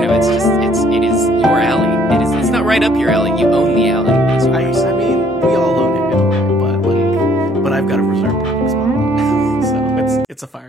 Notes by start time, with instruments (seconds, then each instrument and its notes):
Already playing: felt piano G2 F3 A#3 D4 F4 G4
0.07 felt piano D2 D5, cello F4
0.40 felt piano A3 F4, cello G4
0.74 felt piano D4 F4, cello F4
1.10 felt piano A3 F4
1.43 felt piano F3 D4 G5, cello E4
1.77 felt piano F3 A3
2.10 felt piano D2 F5, cello D4
2.42 felt piano A3 F4, cello C4
2.75 felt piano D4 F4, cello D4
3.07 felt piano F3 A3 E5, cello E4
3.40 felt piano D4 F4 D5, cello F4
3.74 felt piano A3 F4
4.07 felt piano C2 E5, cello G4
4.42 felt piano C4 G4, cello F4
4.75 felt piano F4 G4 D5
5.08 felt piano C4 G4
5.42 felt piano F3 G4 C5, cello E4
5.77 felt piano C4 G4
6.12 felt piano G2 C5, cello D4
6.49 felt piano D4 G4
6.83 cello F4, felt piano F4 G4 A#4
7.17 felt piano D4 G4, cello E4
7.55 cello G3, felt piano F4 G4
7.90 felt piano D4 G4
8.24 felt piano D2, cello A3
8.60 felt piano C4
8.94 felt piano A2, cello D4
9.30 felt piano F4
9.62 cello C4, felt piano C4
9.97 felt piano C5